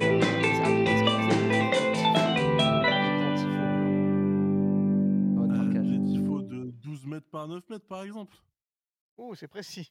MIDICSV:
0, 0, Header, 1, 5, 480
1, 0, Start_track
1, 0, Key_signature, 1, "major"
1, 0, Tempo, 431344
1, 970, Time_signature, 9, 3, 24, 8
1, 10035, End_track
2, 0, Start_track
2, 0, Title_t, "Clean electric guitar"
2, 0, Program_c, 0, 27
2, 9, Note_on_c, 0, 71, 67
2, 117, Note_off_c, 0, 71, 0
2, 117, Note_on_c, 0, 67, 65
2, 252, Note_off_c, 0, 67, 0
2, 252, Note_on_c, 0, 71, 81
2, 482, Note_off_c, 0, 71, 0
2, 487, Note_on_c, 0, 69, 71
2, 726, Note_off_c, 0, 69, 0
2, 726, Note_on_c, 0, 67, 70
2, 956, Note_off_c, 0, 67, 0
2, 956, Note_on_c, 0, 71, 79
2, 1191, Note_on_c, 0, 74, 69
2, 1203, Note_off_c, 0, 71, 0
2, 1318, Note_on_c, 0, 69, 61
2, 1321, Note_off_c, 0, 74, 0
2, 1440, Note_off_c, 0, 69, 0
2, 1440, Note_on_c, 0, 67, 72
2, 1668, Note_off_c, 0, 67, 0
2, 1673, Note_on_c, 0, 71, 63
2, 1788, Note_off_c, 0, 71, 0
2, 1788, Note_on_c, 0, 72, 67
2, 1905, Note_off_c, 0, 72, 0
2, 1918, Note_on_c, 0, 72, 88
2, 2159, Note_off_c, 0, 72, 0
2, 2159, Note_on_c, 0, 69, 65
2, 2280, Note_on_c, 0, 81, 61
2, 2284, Note_off_c, 0, 69, 0
2, 2386, Note_off_c, 0, 81, 0
2, 2390, Note_on_c, 0, 76, 75
2, 2513, Note_off_c, 0, 76, 0
2, 2513, Note_on_c, 0, 78, 69
2, 2627, Note_on_c, 0, 71, 68
2, 2641, Note_off_c, 0, 78, 0
2, 2878, Note_off_c, 0, 71, 0
2, 2882, Note_on_c, 0, 76, 70
2, 3126, Note_off_c, 0, 76, 0
2, 3160, Note_on_c, 0, 71, 57
2, 3204, Note_on_c, 0, 74, 63
2, 3249, Note_on_c, 0, 79, 63
2, 7025, Note_off_c, 0, 71, 0
2, 7069, Note_off_c, 0, 74, 0
2, 7114, Note_off_c, 0, 79, 0
2, 10035, End_track
3, 0, Start_track
3, 0, Title_t, "Clean electric guitar"
3, 0, Program_c, 1, 27
3, 0, Note_on_c, 1, 45, 60
3, 0, Note_on_c, 1, 52, 56
3, 0, Note_on_c, 1, 57, 55
3, 0, Note_on_c, 1, 60, 56
3, 0, Note_on_c, 1, 67, 56
3, 0, Note_on_c, 1, 71, 54
3, 214, Note_off_c, 1, 60, 0
3, 227, Note_on_c, 1, 60, 56
3, 444, Note_off_c, 1, 67, 0
3, 448, Note_on_c, 1, 67, 50
3, 692, Note_off_c, 1, 45, 0
3, 706, Note_on_c, 1, 45, 69
3, 712, Note_off_c, 1, 67, 0
3, 716, Note_on_c, 1, 67, 54
3, 927, Note_off_c, 1, 52, 0
3, 929, Note_off_c, 1, 45, 0
3, 954, Note_on_c, 1, 45, 67
3, 956, Note_off_c, 1, 67, 0
3, 961, Note_on_c, 1, 67, 51
3, 987, Note_off_c, 1, 71, 0
3, 994, Note_off_c, 1, 57, 0
3, 1194, Note_off_c, 1, 60, 0
3, 1208, Note_on_c, 1, 60, 57
3, 1433, Note_on_c, 1, 57, 49
3, 1685, Note_off_c, 1, 67, 0
3, 1705, Note_on_c, 1, 67, 59
3, 1946, Note_on_c, 1, 71, 62
3, 2151, Note_on_c, 1, 52, 61
3, 2387, Note_off_c, 1, 60, 0
3, 2401, Note_on_c, 1, 60, 49
3, 2631, Note_off_c, 1, 67, 0
3, 2644, Note_on_c, 1, 67, 50
3, 2872, Note_off_c, 1, 45, 0
3, 2878, Note_off_c, 1, 67, 0
3, 2885, Note_on_c, 1, 45, 62
3, 2891, Note_on_c, 1, 67, 56
3, 3092, Note_off_c, 1, 52, 0
3, 3092, Note_off_c, 1, 57, 0
3, 3099, Note_off_c, 1, 45, 0
3, 3102, Note_off_c, 1, 67, 0
3, 3109, Note_off_c, 1, 71, 0
3, 3125, Note_off_c, 1, 60, 0
3, 3130, Note_on_c, 1, 43, 60
3, 3239, Note_on_c, 1, 55, 55
3, 3360, Note_on_c, 1, 62, 52
3, 3574, Note_on_c, 1, 71, 49
3, 7039, Note_off_c, 1, 43, 0
3, 7148, Note_off_c, 1, 55, 0
3, 7270, Note_off_c, 1, 62, 0
3, 7484, Note_off_c, 1, 71, 0
3, 10035, End_track
4, 0, Start_track
4, 0, Title_t, "Fingered electric bass"
4, 0, Program_c, 2, 33
4, 0, Note_on_c, 2, 33, 88
4, 609, Note_off_c, 2, 33, 0
4, 718, Note_on_c, 2, 33, 76
4, 934, Note_off_c, 2, 33, 0
4, 966, Note_on_c, 2, 45, 85
4, 1809, Note_off_c, 2, 45, 0
4, 2640, Note_on_c, 2, 38, 82
4, 3065, Note_off_c, 2, 38, 0
4, 3126, Note_on_c, 2, 31, 85
4, 6991, Note_off_c, 2, 31, 0
4, 10035, End_track
5, 0, Start_track
5, 0, Title_t, "Drums"
5, 0, Note_on_c, 9, 42, 65
5, 109, Note_off_c, 9, 42, 0
5, 240, Note_on_c, 9, 42, 78
5, 250, Note_on_c, 9, 38, 94
5, 351, Note_off_c, 9, 42, 0
5, 361, Note_off_c, 9, 38, 0
5, 479, Note_on_c, 9, 42, 59
5, 590, Note_off_c, 9, 42, 0
5, 723, Note_on_c, 9, 42, 56
5, 834, Note_off_c, 9, 42, 0
5, 963, Note_on_c, 9, 36, 82
5, 963, Note_on_c, 9, 42, 60
5, 1074, Note_off_c, 9, 36, 0
5, 1074, Note_off_c, 9, 42, 0
5, 1215, Note_on_c, 9, 42, 57
5, 1326, Note_off_c, 9, 42, 0
5, 1450, Note_on_c, 9, 42, 74
5, 1460, Note_on_c, 9, 38, 105
5, 1561, Note_off_c, 9, 42, 0
5, 1571, Note_off_c, 9, 38, 0
5, 1697, Note_on_c, 9, 42, 53
5, 1809, Note_off_c, 9, 42, 0
5, 1934, Note_on_c, 9, 42, 77
5, 1944, Note_on_c, 9, 38, 36
5, 2046, Note_off_c, 9, 42, 0
5, 2056, Note_off_c, 9, 38, 0
5, 2164, Note_on_c, 9, 42, 60
5, 2275, Note_off_c, 9, 42, 0
5, 2401, Note_on_c, 9, 42, 69
5, 2411, Note_on_c, 9, 38, 91
5, 2512, Note_off_c, 9, 42, 0
5, 2522, Note_off_c, 9, 38, 0
5, 2642, Note_on_c, 9, 42, 59
5, 2645, Note_on_c, 9, 36, 74
5, 2753, Note_off_c, 9, 42, 0
5, 2756, Note_off_c, 9, 36, 0
5, 2885, Note_on_c, 9, 42, 61
5, 2997, Note_off_c, 9, 42, 0
5, 10035, End_track
0, 0, End_of_file